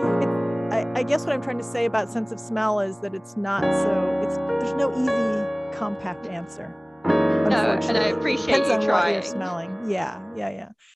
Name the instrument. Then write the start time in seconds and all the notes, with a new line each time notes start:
grand piano
Already playing: C#4 A#4 C#5 F5
0.02 A#2 F3 G#3
0.07 C#4
3.58 D#2 D#3 F#3
3.62 C#4 C#5
4.49 A#4
5.07 C#5
7.04 F#2 E3 G#3 A#3
7.09 D#4 C#5
7.91 A4
7.95 A#4
8.53 C#5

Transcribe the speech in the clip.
it's I, I guess what i'm trying to say about sense of smell is that it's not so it's there's no easy compact answer No, and I. It appreciate you on what you're trying. smelling. Yeah yeah yeah.